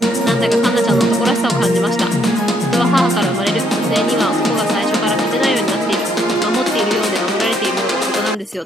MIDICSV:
0, 0, Header, 1, 8, 480
1, 0, Start_track
1, 0, Tempo, 491803
1, 264, Time_signature, 4, 2, 24, 8
1, 8147, End_track
2, 0, Start_track
2, 0, Title_t, "Supersaw synth"
2, 0, Program_c, 0, 81
2, 0, Note_on_c, 0, 82, 102
2, 2089, Note_off_c, 0, 82, 0
2, 2183, Note_on_c, 0, 80, 108
2, 2625, Note_off_c, 0, 80, 0
2, 2663, Note_on_c, 0, 77, 97
2, 3289, Note_off_c, 0, 77, 0
2, 3383, Note_on_c, 0, 75, 103
2, 5929, Note_off_c, 0, 75, 0
2, 6023, Note_on_c, 0, 77, 106
2, 6466, Note_off_c, 0, 77, 0
2, 6504, Note_on_c, 0, 75, 92
2, 7129, Note_off_c, 0, 75, 0
2, 7224, Note_on_c, 0, 72, 108
2, 8147, Note_off_c, 0, 72, 0
2, 8147, End_track
3, 0, Start_track
3, 0, Title_t, "Analog synth pad"
3, 0, Program_c, 1, 89
3, 0, Note_on_c, 1, 58, 85
3, 0, Note_on_c, 1, 70, 73
3, 0, Note_on_c, 1, 73, 80
3, 0, Note_on_c, 1, 77, 92
3, 2144, Note_off_c, 1, 58, 0
3, 2144, Note_off_c, 1, 70, 0
3, 2144, Note_off_c, 1, 77, 0
3, 2145, Note_off_c, 1, 73, 0
3, 2183, Note_on_c, 1, 68, 80
3, 2184, Note_on_c, 1, 65, 81
3, 2184, Note_on_c, 1, 72, 81
3, 2184, Note_on_c, 1, 80, 90
3, 8147, Note_off_c, 1, 65, 0
3, 8147, Note_off_c, 1, 68, 0
3, 8147, Note_off_c, 1, 72, 0
3, 8147, Note_off_c, 1, 80, 0
3, 8147, End_track
4, 0, Start_track
4, 0, Title_t, "Synth pluck"
4, 0, Program_c, 2, 84
4, 23, Note_on_c, 2, 65, 78
4, 135, Note_off_c, 2, 65, 0
4, 145, Note_on_c, 2, 60, 76
4, 218, Note_off_c, 2, 60, 0
4, 263, Note_on_c, 2, 65, 88
4, 375, Note_off_c, 2, 65, 0
4, 386, Note_on_c, 2, 61, 78
4, 458, Note_off_c, 2, 61, 0
4, 503, Note_on_c, 2, 58, 76
4, 548, Note_off_c, 2, 58, 0
4, 743, Note_on_c, 2, 58, 82
4, 856, Note_off_c, 2, 58, 0
4, 866, Note_on_c, 2, 61, 79
4, 974, Note_off_c, 2, 61, 0
4, 983, Note_on_c, 2, 65, 79
4, 1096, Note_off_c, 2, 65, 0
4, 1105, Note_on_c, 2, 58, 78
4, 1178, Note_off_c, 2, 58, 0
4, 1223, Note_on_c, 2, 65, 80
4, 1336, Note_off_c, 2, 65, 0
4, 1345, Note_on_c, 2, 70, 72
4, 1418, Note_off_c, 2, 70, 0
4, 1463, Note_on_c, 2, 65, 99
4, 1538, Note_off_c, 2, 65, 0
4, 1585, Note_on_c, 2, 53, 82
4, 1629, Note_off_c, 2, 53, 0
4, 1703, Note_on_c, 2, 53, 80
4, 1778, Note_off_c, 2, 53, 0
4, 1825, Note_on_c, 2, 65, 71
4, 1869, Note_off_c, 2, 65, 0
4, 1943, Note_on_c, 2, 53, 76
4, 2018, Note_off_c, 2, 53, 0
4, 2065, Note_on_c, 2, 58, 98
4, 2109, Note_off_c, 2, 58, 0
4, 2183, Note_on_c, 2, 58, 83
4, 2295, Note_off_c, 2, 58, 0
4, 2305, Note_on_c, 2, 56, 82
4, 2378, Note_off_c, 2, 56, 0
4, 2423, Note_on_c, 2, 65, 76
4, 2468, Note_off_c, 2, 65, 0
4, 2663, Note_on_c, 2, 60, 80
4, 2738, Note_off_c, 2, 60, 0
4, 2785, Note_on_c, 2, 58, 74
4, 2829, Note_off_c, 2, 58, 0
4, 2903, Note_on_c, 2, 65, 83
4, 3016, Note_off_c, 2, 65, 0
4, 3026, Note_on_c, 2, 60, 79
4, 3098, Note_off_c, 2, 60, 0
4, 3143, Note_on_c, 2, 65, 81
4, 3256, Note_off_c, 2, 65, 0
4, 3266, Note_on_c, 2, 56, 77
4, 3338, Note_off_c, 2, 56, 0
4, 3383, Note_on_c, 2, 65, 77
4, 3428, Note_off_c, 2, 65, 0
4, 3505, Note_on_c, 2, 60, 79
4, 3549, Note_off_c, 2, 60, 0
4, 3623, Note_on_c, 2, 60, 83
4, 3698, Note_off_c, 2, 60, 0
4, 3746, Note_on_c, 2, 58, 75
4, 3789, Note_off_c, 2, 58, 0
4, 3863, Note_on_c, 2, 65, 71
4, 3976, Note_off_c, 2, 65, 0
4, 3986, Note_on_c, 2, 60, 80
4, 4058, Note_off_c, 2, 60, 0
4, 4103, Note_on_c, 2, 65, 88
4, 4216, Note_off_c, 2, 65, 0
4, 4225, Note_on_c, 2, 60, 82
4, 4298, Note_off_c, 2, 60, 0
4, 4343, Note_on_c, 2, 58, 80
4, 4388, Note_off_c, 2, 58, 0
4, 4583, Note_on_c, 2, 58, 80
4, 4696, Note_off_c, 2, 58, 0
4, 4706, Note_on_c, 2, 60, 79
4, 4814, Note_off_c, 2, 60, 0
4, 4823, Note_on_c, 2, 65, 78
4, 4936, Note_off_c, 2, 65, 0
4, 4945, Note_on_c, 2, 58, 77
4, 5018, Note_off_c, 2, 58, 0
4, 5063, Note_on_c, 2, 65, 79
4, 5175, Note_off_c, 2, 65, 0
4, 5185, Note_on_c, 2, 70, 80
4, 5258, Note_off_c, 2, 70, 0
4, 5303, Note_on_c, 2, 58, 73
4, 5348, Note_off_c, 2, 58, 0
4, 5425, Note_on_c, 2, 70, 80
4, 5469, Note_off_c, 2, 70, 0
4, 5543, Note_on_c, 2, 56, 76
4, 5618, Note_off_c, 2, 56, 0
4, 5666, Note_on_c, 2, 58, 74
4, 5774, Note_off_c, 2, 58, 0
4, 5783, Note_on_c, 2, 65, 78
4, 5896, Note_off_c, 2, 65, 0
4, 5906, Note_on_c, 2, 53, 79
4, 5978, Note_off_c, 2, 53, 0
4, 6023, Note_on_c, 2, 58, 84
4, 6136, Note_off_c, 2, 58, 0
4, 6146, Note_on_c, 2, 56, 78
4, 6218, Note_off_c, 2, 56, 0
4, 6263, Note_on_c, 2, 65, 80
4, 6308, Note_off_c, 2, 65, 0
4, 6503, Note_on_c, 2, 60, 85
4, 6578, Note_off_c, 2, 60, 0
4, 6625, Note_on_c, 2, 58, 78
4, 6669, Note_off_c, 2, 58, 0
4, 6743, Note_on_c, 2, 65, 79
4, 6856, Note_off_c, 2, 65, 0
4, 6865, Note_on_c, 2, 60, 77
4, 6938, Note_off_c, 2, 60, 0
4, 6983, Note_on_c, 2, 65, 83
4, 7096, Note_off_c, 2, 65, 0
4, 7106, Note_on_c, 2, 56, 78
4, 7178, Note_off_c, 2, 56, 0
4, 7223, Note_on_c, 2, 65, 76
4, 7268, Note_off_c, 2, 65, 0
4, 7346, Note_on_c, 2, 60, 81
4, 7389, Note_off_c, 2, 60, 0
4, 7464, Note_on_c, 2, 60, 82
4, 7538, Note_off_c, 2, 60, 0
4, 7586, Note_on_c, 2, 58, 72
4, 7629, Note_off_c, 2, 58, 0
4, 7704, Note_on_c, 2, 65, 77
4, 7816, Note_off_c, 2, 65, 0
4, 7826, Note_on_c, 2, 60, 78
4, 7898, Note_off_c, 2, 60, 0
4, 7943, Note_on_c, 2, 65, 86
4, 8056, Note_off_c, 2, 65, 0
4, 8066, Note_on_c, 2, 60, 80
4, 8138, Note_off_c, 2, 60, 0
4, 8147, End_track
5, 0, Start_track
5, 0, Title_t, "Analog polysynth"
5, 0, Program_c, 3, 90
5, 0, Note_on_c, 3, 58, 80
5, 0, Note_on_c, 3, 70, 98
5, 2089, Note_off_c, 3, 58, 0
5, 2089, Note_off_c, 3, 70, 0
5, 2184, Note_on_c, 3, 56, 79
5, 2184, Note_on_c, 3, 68, 97
5, 2626, Note_off_c, 3, 56, 0
5, 2626, Note_off_c, 3, 68, 0
5, 2664, Note_on_c, 3, 53, 76
5, 2664, Note_on_c, 3, 65, 89
5, 3289, Note_off_c, 3, 53, 0
5, 3289, Note_off_c, 3, 65, 0
5, 3383, Note_on_c, 3, 51, 81
5, 3384, Note_on_c, 3, 63, 100
5, 5929, Note_off_c, 3, 51, 0
5, 5929, Note_off_c, 3, 63, 0
5, 6023, Note_on_c, 3, 53, 75
5, 6024, Note_on_c, 3, 65, 105
5, 6466, Note_off_c, 3, 53, 0
5, 6466, Note_off_c, 3, 65, 0
5, 6503, Note_on_c, 3, 51, 77
5, 6503, Note_on_c, 3, 63, 91
5, 7129, Note_off_c, 3, 51, 0
5, 7129, Note_off_c, 3, 63, 0
5, 7223, Note_on_c, 3, 48, 86
5, 7223, Note_on_c, 3, 60, 108
5, 8147, Note_off_c, 3, 48, 0
5, 8147, Note_off_c, 3, 60, 0
5, 8147, End_track
6, 0, Start_track
6, 0, Title_t, "Analog synth bass"
6, 0, Program_c, 4, 38
6, 23, Note_on_c, 4, 34, 97
6, 126, Note_off_c, 4, 34, 0
6, 145, Note_on_c, 4, 34, 80
6, 245, Note_off_c, 4, 34, 0
6, 503, Note_on_c, 4, 34, 99
6, 606, Note_off_c, 4, 34, 0
6, 625, Note_on_c, 4, 34, 82
6, 725, Note_off_c, 4, 34, 0
6, 983, Note_on_c, 4, 34, 90
6, 1086, Note_off_c, 4, 34, 0
6, 1105, Note_on_c, 4, 46, 79
6, 1205, Note_off_c, 4, 46, 0
6, 1463, Note_on_c, 4, 34, 92
6, 1566, Note_off_c, 4, 34, 0
6, 1585, Note_on_c, 4, 34, 78
6, 1685, Note_off_c, 4, 34, 0
6, 1943, Note_on_c, 4, 46, 90
6, 2046, Note_off_c, 4, 46, 0
6, 2066, Note_on_c, 4, 34, 88
6, 2165, Note_off_c, 4, 34, 0
6, 2423, Note_on_c, 4, 34, 95
6, 2526, Note_off_c, 4, 34, 0
6, 2545, Note_on_c, 4, 34, 81
6, 2645, Note_off_c, 4, 34, 0
6, 2903, Note_on_c, 4, 34, 95
6, 3006, Note_off_c, 4, 34, 0
6, 3025, Note_on_c, 4, 46, 79
6, 3125, Note_off_c, 4, 46, 0
6, 3383, Note_on_c, 4, 34, 97
6, 3486, Note_off_c, 4, 34, 0
6, 3505, Note_on_c, 4, 34, 80
6, 3605, Note_off_c, 4, 34, 0
6, 3863, Note_on_c, 4, 34, 97
6, 3966, Note_off_c, 4, 34, 0
6, 3986, Note_on_c, 4, 34, 85
6, 4085, Note_off_c, 4, 34, 0
6, 4344, Note_on_c, 4, 34, 94
6, 4447, Note_off_c, 4, 34, 0
6, 4466, Note_on_c, 4, 34, 86
6, 4565, Note_off_c, 4, 34, 0
6, 4824, Note_on_c, 4, 34, 95
6, 4927, Note_off_c, 4, 34, 0
6, 4946, Note_on_c, 4, 46, 80
6, 5045, Note_off_c, 4, 46, 0
6, 5303, Note_on_c, 4, 34, 93
6, 5407, Note_off_c, 4, 34, 0
6, 5426, Note_on_c, 4, 34, 83
6, 5525, Note_off_c, 4, 34, 0
6, 5783, Note_on_c, 4, 34, 99
6, 5887, Note_off_c, 4, 34, 0
6, 5906, Note_on_c, 4, 34, 82
6, 6005, Note_off_c, 4, 34, 0
6, 6263, Note_on_c, 4, 34, 100
6, 6367, Note_off_c, 4, 34, 0
6, 6386, Note_on_c, 4, 34, 82
6, 6485, Note_off_c, 4, 34, 0
6, 6744, Note_on_c, 4, 34, 90
6, 6847, Note_off_c, 4, 34, 0
6, 6866, Note_on_c, 4, 46, 79
6, 6965, Note_off_c, 4, 46, 0
6, 7223, Note_on_c, 4, 34, 94
6, 7326, Note_off_c, 4, 34, 0
6, 7346, Note_on_c, 4, 34, 79
6, 7445, Note_off_c, 4, 34, 0
6, 7703, Note_on_c, 4, 34, 101
6, 7806, Note_off_c, 4, 34, 0
6, 7825, Note_on_c, 4, 34, 81
6, 7925, Note_off_c, 4, 34, 0
6, 8147, End_track
7, 0, Start_track
7, 0, Title_t, "Riser"
7, 0, Program_c, 5, 103
7, 0, Note_on_c, 5, 60, 77
7, 8147, Note_off_c, 5, 60, 0
7, 8147, End_track
8, 0, Start_track
8, 0, Title_t, "Drums"
8, 23, Note_on_c, 9, 38, 68
8, 23, Note_on_c, 9, 46, 99
8, 121, Note_off_c, 9, 38, 0
8, 121, Note_off_c, 9, 46, 0
8, 141, Note_on_c, 9, 82, 78
8, 239, Note_off_c, 9, 82, 0
8, 263, Note_on_c, 9, 38, 66
8, 263, Note_on_c, 9, 47, 86
8, 266, Note_on_c, 9, 82, 65
8, 361, Note_off_c, 9, 38, 0
8, 361, Note_off_c, 9, 47, 0
8, 364, Note_off_c, 9, 82, 0
8, 390, Note_on_c, 9, 82, 39
8, 488, Note_off_c, 9, 82, 0
8, 503, Note_on_c, 9, 46, 105
8, 601, Note_off_c, 9, 46, 0
8, 617, Note_on_c, 9, 82, 70
8, 626, Note_on_c, 9, 38, 57
8, 715, Note_off_c, 9, 82, 0
8, 723, Note_off_c, 9, 38, 0
8, 752, Note_on_c, 9, 82, 68
8, 849, Note_off_c, 9, 82, 0
8, 866, Note_on_c, 9, 47, 85
8, 868, Note_on_c, 9, 82, 40
8, 963, Note_off_c, 9, 47, 0
8, 966, Note_off_c, 9, 82, 0
8, 983, Note_on_c, 9, 38, 72
8, 983, Note_on_c, 9, 46, 96
8, 1081, Note_off_c, 9, 38, 0
8, 1081, Note_off_c, 9, 46, 0
8, 1103, Note_on_c, 9, 82, 83
8, 1201, Note_off_c, 9, 82, 0
8, 1223, Note_on_c, 9, 38, 68
8, 1225, Note_on_c, 9, 82, 57
8, 1321, Note_off_c, 9, 38, 0
8, 1322, Note_off_c, 9, 82, 0
8, 1349, Note_on_c, 9, 82, 37
8, 1447, Note_off_c, 9, 82, 0
8, 1463, Note_on_c, 9, 46, 117
8, 1463, Note_on_c, 9, 47, 89
8, 1560, Note_off_c, 9, 46, 0
8, 1560, Note_off_c, 9, 47, 0
8, 1589, Note_on_c, 9, 82, 80
8, 1686, Note_off_c, 9, 82, 0
8, 1703, Note_on_c, 9, 82, 68
8, 1801, Note_off_c, 9, 82, 0
8, 1819, Note_on_c, 9, 82, 39
8, 1917, Note_off_c, 9, 82, 0
8, 1943, Note_on_c, 9, 38, 73
8, 1943, Note_on_c, 9, 46, 92
8, 2041, Note_off_c, 9, 38, 0
8, 2041, Note_off_c, 9, 46, 0
8, 2062, Note_on_c, 9, 82, 80
8, 2066, Note_on_c, 9, 47, 90
8, 2160, Note_off_c, 9, 82, 0
8, 2163, Note_off_c, 9, 47, 0
8, 2182, Note_on_c, 9, 82, 61
8, 2183, Note_on_c, 9, 38, 75
8, 2280, Note_off_c, 9, 82, 0
8, 2281, Note_off_c, 9, 38, 0
8, 2299, Note_on_c, 9, 82, 39
8, 2397, Note_off_c, 9, 82, 0
8, 2423, Note_on_c, 9, 38, 78
8, 2423, Note_on_c, 9, 46, 109
8, 2520, Note_off_c, 9, 38, 0
8, 2520, Note_off_c, 9, 46, 0
8, 2540, Note_on_c, 9, 82, 74
8, 2546, Note_on_c, 9, 47, 86
8, 2638, Note_off_c, 9, 82, 0
8, 2643, Note_off_c, 9, 47, 0
8, 2664, Note_on_c, 9, 38, 78
8, 2668, Note_on_c, 9, 82, 64
8, 2761, Note_off_c, 9, 38, 0
8, 2765, Note_off_c, 9, 82, 0
8, 2783, Note_on_c, 9, 82, 35
8, 2880, Note_off_c, 9, 82, 0
8, 2903, Note_on_c, 9, 38, 76
8, 2903, Note_on_c, 9, 46, 95
8, 3001, Note_off_c, 9, 38, 0
8, 3001, Note_off_c, 9, 46, 0
8, 3022, Note_on_c, 9, 82, 81
8, 3120, Note_off_c, 9, 82, 0
8, 3143, Note_on_c, 9, 38, 75
8, 3143, Note_on_c, 9, 47, 86
8, 3146, Note_on_c, 9, 82, 63
8, 3241, Note_off_c, 9, 38, 0
8, 3241, Note_off_c, 9, 47, 0
8, 3243, Note_off_c, 9, 82, 0
8, 3263, Note_on_c, 9, 82, 36
8, 3361, Note_off_c, 9, 82, 0
8, 3383, Note_on_c, 9, 38, 82
8, 3383, Note_on_c, 9, 46, 104
8, 3481, Note_off_c, 9, 38, 0
8, 3481, Note_off_c, 9, 46, 0
8, 3505, Note_on_c, 9, 82, 77
8, 3603, Note_off_c, 9, 82, 0
8, 3623, Note_on_c, 9, 38, 83
8, 3623, Note_on_c, 9, 82, 58
8, 3721, Note_off_c, 9, 38, 0
8, 3721, Note_off_c, 9, 82, 0
8, 3744, Note_on_c, 9, 82, 42
8, 3745, Note_on_c, 9, 47, 86
8, 3841, Note_off_c, 9, 82, 0
8, 3843, Note_off_c, 9, 47, 0
8, 3863, Note_on_c, 9, 38, 80
8, 3863, Note_on_c, 9, 46, 94
8, 3961, Note_off_c, 9, 38, 0
8, 3961, Note_off_c, 9, 46, 0
8, 3990, Note_on_c, 9, 82, 83
8, 4087, Note_off_c, 9, 82, 0
8, 4103, Note_on_c, 9, 38, 83
8, 4105, Note_on_c, 9, 82, 56
8, 4201, Note_off_c, 9, 38, 0
8, 4203, Note_off_c, 9, 82, 0
8, 4224, Note_on_c, 9, 82, 42
8, 4322, Note_off_c, 9, 82, 0
8, 4343, Note_on_c, 9, 38, 87
8, 4343, Note_on_c, 9, 46, 107
8, 4343, Note_on_c, 9, 47, 92
8, 4441, Note_off_c, 9, 38, 0
8, 4441, Note_off_c, 9, 46, 0
8, 4441, Note_off_c, 9, 47, 0
8, 4462, Note_on_c, 9, 82, 75
8, 4560, Note_off_c, 9, 82, 0
8, 4582, Note_on_c, 9, 82, 63
8, 4583, Note_on_c, 9, 38, 85
8, 4679, Note_off_c, 9, 82, 0
8, 4681, Note_off_c, 9, 38, 0
8, 4708, Note_on_c, 9, 82, 35
8, 4805, Note_off_c, 9, 82, 0
8, 4823, Note_on_c, 9, 38, 90
8, 4823, Note_on_c, 9, 46, 89
8, 4921, Note_off_c, 9, 38, 0
8, 4921, Note_off_c, 9, 46, 0
8, 4946, Note_on_c, 9, 47, 87
8, 4951, Note_on_c, 9, 82, 85
8, 5043, Note_off_c, 9, 47, 0
8, 5048, Note_off_c, 9, 82, 0
8, 5061, Note_on_c, 9, 82, 58
8, 5063, Note_on_c, 9, 38, 86
8, 5159, Note_off_c, 9, 82, 0
8, 5161, Note_off_c, 9, 38, 0
8, 5176, Note_on_c, 9, 82, 38
8, 5274, Note_off_c, 9, 82, 0
8, 5303, Note_on_c, 9, 38, 89
8, 5303, Note_on_c, 9, 46, 105
8, 5401, Note_off_c, 9, 38, 0
8, 5401, Note_off_c, 9, 46, 0
8, 5428, Note_on_c, 9, 82, 89
8, 5525, Note_off_c, 9, 82, 0
8, 5543, Note_on_c, 9, 38, 87
8, 5543, Note_on_c, 9, 47, 94
8, 5550, Note_on_c, 9, 82, 72
8, 5641, Note_off_c, 9, 38, 0
8, 5641, Note_off_c, 9, 47, 0
8, 5647, Note_off_c, 9, 82, 0
8, 5671, Note_on_c, 9, 82, 41
8, 5768, Note_off_c, 9, 82, 0
8, 5783, Note_on_c, 9, 38, 98
8, 5783, Note_on_c, 9, 46, 88
8, 5881, Note_off_c, 9, 38, 0
8, 5881, Note_off_c, 9, 46, 0
8, 5906, Note_on_c, 9, 82, 75
8, 6004, Note_off_c, 9, 82, 0
8, 6023, Note_on_c, 9, 38, 97
8, 6031, Note_on_c, 9, 82, 63
8, 6121, Note_off_c, 9, 38, 0
8, 6129, Note_off_c, 9, 82, 0
8, 6139, Note_on_c, 9, 82, 43
8, 6145, Note_on_c, 9, 38, 82
8, 6145, Note_on_c, 9, 47, 96
8, 6237, Note_off_c, 9, 82, 0
8, 6243, Note_off_c, 9, 38, 0
8, 6243, Note_off_c, 9, 47, 0
8, 6263, Note_on_c, 9, 38, 96
8, 6263, Note_on_c, 9, 46, 104
8, 6361, Note_off_c, 9, 38, 0
8, 6361, Note_off_c, 9, 46, 0
8, 6382, Note_on_c, 9, 82, 77
8, 6386, Note_on_c, 9, 38, 86
8, 6480, Note_off_c, 9, 82, 0
8, 6483, Note_off_c, 9, 38, 0
8, 6503, Note_on_c, 9, 38, 96
8, 6507, Note_on_c, 9, 82, 61
8, 6601, Note_off_c, 9, 38, 0
8, 6604, Note_off_c, 9, 82, 0
8, 6626, Note_on_c, 9, 38, 83
8, 6627, Note_on_c, 9, 82, 34
8, 6723, Note_off_c, 9, 38, 0
8, 6724, Note_off_c, 9, 82, 0
8, 6743, Note_on_c, 9, 38, 97
8, 6743, Note_on_c, 9, 46, 85
8, 6743, Note_on_c, 9, 47, 91
8, 6841, Note_off_c, 9, 38, 0
8, 6841, Note_off_c, 9, 46, 0
8, 6841, Note_off_c, 9, 47, 0
8, 6863, Note_on_c, 9, 82, 75
8, 6866, Note_on_c, 9, 38, 85
8, 6960, Note_off_c, 9, 82, 0
8, 6963, Note_off_c, 9, 38, 0
8, 6981, Note_on_c, 9, 82, 59
8, 6983, Note_on_c, 9, 38, 97
8, 7078, Note_off_c, 9, 82, 0
8, 7081, Note_off_c, 9, 38, 0
8, 7106, Note_on_c, 9, 38, 92
8, 7113, Note_on_c, 9, 82, 40
8, 7203, Note_off_c, 9, 38, 0
8, 7210, Note_off_c, 9, 82, 0
8, 7223, Note_on_c, 9, 38, 95
8, 7223, Note_on_c, 9, 46, 104
8, 7321, Note_off_c, 9, 38, 0
8, 7321, Note_off_c, 9, 46, 0
8, 7342, Note_on_c, 9, 82, 86
8, 7346, Note_on_c, 9, 38, 91
8, 7346, Note_on_c, 9, 47, 100
8, 7440, Note_off_c, 9, 82, 0
8, 7444, Note_off_c, 9, 38, 0
8, 7444, Note_off_c, 9, 47, 0
8, 7462, Note_on_c, 9, 82, 63
8, 7463, Note_on_c, 9, 38, 100
8, 7560, Note_off_c, 9, 82, 0
8, 7561, Note_off_c, 9, 38, 0
8, 7583, Note_on_c, 9, 82, 38
8, 7586, Note_on_c, 9, 38, 88
8, 7681, Note_off_c, 9, 82, 0
8, 7683, Note_off_c, 9, 38, 0
8, 7703, Note_on_c, 9, 38, 104
8, 7703, Note_on_c, 9, 46, 86
8, 7801, Note_off_c, 9, 38, 0
8, 7801, Note_off_c, 9, 46, 0
8, 7826, Note_on_c, 9, 38, 93
8, 7826, Note_on_c, 9, 82, 69
8, 7923, Note_off_c, 9, 38, 0
8, 7924, Note_off_c, 9, 82, 0
8, 7943, Note_on_c, 9, 38, 105
8, 7943, Note_on_c, 9, 47, 100
8, 7945, Note_on_c, 9, 82, 58
8, 8041, Note_off_c, 9, 38, 0
8, 8041, Note_off_c, 9, 47, 0
8, 8043, Note_off_c, 9, 82, 0
8, 8065, Note_on_c, 9, 38, 91
8, 8067, Note_on_c, 9, 82, 41
8, 8147, Note_off_c, 9, 38, 0
8, 8147, Note_off_c, 9, 82, 0
8, 8147, End_track
0, 0, End_of_file